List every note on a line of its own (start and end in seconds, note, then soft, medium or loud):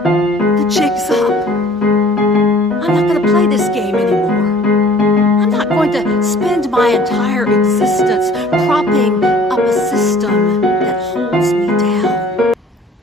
0.05 0.34 F3 medium
0.05 0.34 F4 medium
0.05 0.34 F5 medium
0.39 0.69 G#3 medium
0.39 0.69 G#4 medium
0.39 0.69 B4 medium
0.76 1.04 F#3 medium
0.76 1.05 F#4 medium
0.76 1.05 F#5 medium
1.10 1.25 A#3 medium
1.10 1.25 A#4 medium
1.10 1.25 C#5 medium
1.29 1.43 F#3 medium
1.29 1.43 F#4 medium
1.29 1.43 F#5 medium
1.46 1.75 G#3 medium
1.46 1.75 G#4 medium
1.46 1.76 B4 medium
1.81 2.10 G#3 medium
1.81 2.10 G#4 medium
1.81 2.11 B4 medium
2.17 2.31 G#3 medium
2.17 2.31 G#4 medium
2.17 2.32 G#5 medium
2.34 2.63 G#3 medium
2.34 2.64 G#4 medium
2.34 2.64 G#5 medium
2.70 2.85 B3 medium
2.70 2.85 B4 medium
2.70 2.85 D#5 medium
2.88 3.17 F3 medium
2.88 3.17 F4 medium
2.88 3.17 F5 medium
3.23 3.52 G#3 medium
3.23 3.52 G#4 medium
3.23 3.52 B4 medium
3.59 3.87 F#3 medium
3.59 3.88 F#4 medium
3.59 3.88 F#5 medium
3.93 4.08 A#3 medium
3.93 4.08 A#4 medium
3.93 4.08 C#5 medium
4.11 4.25 F#3 medium
4.11 4.25 F#4 medium
4.11 4.26 F#5 medium
4.28 4.57 G#3 medium
4.28 4.58 G#4 medium
4.28 4.58 B4 medium
4.64 4.93 G#3 medium
4.64 4.93 G#4 medium
4.64 4.93 B4 medium
4.99 5.14 G#3 medium
4.99 5.14 G#4 medium
4.99 5.14 G#5 medium
5.16 5.46 G#3 medium
5.16 5.46 G#4 medium
5.16 5.46 G#5 medium
5.51 5.66 B3 medium
5.51 5.66 B4 medium
5.51 5.67 D#5 medium
5.70 5.99 F3 medium
5.70 5.99 F4 medium
5.70 5.99 F5 medium
6.05 6.34 G#3 medium
6.05 6.34 G#4 medium
6.05 6.34 B4 medium
6.40 6.55 F#3 medium
6.40 6.55 F#4 medium
6.40 6.55 F#5 medium
6.76 6.90 A#3 medium
6.76 6.91 A#4 medium
6.76 6.91 C#5 medium
6.93 7.08 F#3 medium
6.93 7.08 F#4 medium
6.93 7.08 F#5 medium
7.10 7.39 G#3 medium
7.10 7.40 G#4 medium
7.10 7.40 B4 medium
7.46 7.75 G#3 medium
7.46 7.75 G#4 medium
7.46 7.75 B4 medium
7.80 7.95 F#3 medium
7.80 7.96 F#4 medium
7.80 7.96 F#5 medium
7.99 8.28 F#3 medium
7.99 8.28 F#4 medium
7.99 8.28 F#5 loud
8.34 8.48 B3 medium
8.34 8.49 B4 medium
8.34 8.49 D#5 medium
8.52 8.81 F3 medium
8.52 8.81 F4 medium
8.52 8.81 F5 medium
8.87 9.16 G#3 medium
8.87 9.16 G#4 medium
8.87 9.16 B4 medium
9.22 9.51 F#3 medium
9.22 9.51 F#4 medium
9.22 9.51 F#5 loud
9.57 9.72 A#3 medium
9.57 9.72 A#4 medium
9.57 9.72 C#5 medium
9.75 9.90 F#3 medium
9.75 9.90 F#4 medium
9.75 9.90 F#5 medium
9.93 10.21 G#3 medium
9.93 10.22 G#4 medium
9.93 10.22 B4 medium
10.27 10.56 G#3 medium
10.27 10.57 G#4 medium
10.27 10.57 B4 medium
10.63 10.77 F#3 medium
10.63 10.77 F#4 medium
10.63 10.77 F#5 medium
10.80 11.09 F#3 medium
10.80 11.09 F#4 medium
10.80 11.10 F#5 medium
11.15 11.30 B3 medium
11.15 11.30 B4 medium
11.15 11.30 D#5 medium
11.32 11.61 F3 medium
11.32 11.62 F4 medium
11.32 11.62 F5 medium
11.68 11.97 G#3 medium
11.68 11.97 G#4 medium
11.68 11.97 B4 medium
12.03 12.32 F#3 medium
12.03 12.32 F#4 medium
12.03 12.32 F#5 medium
12.38 12.53 A#3 medium
12.38 12.53 A#4 medium
12.38 12.53 C#5 medium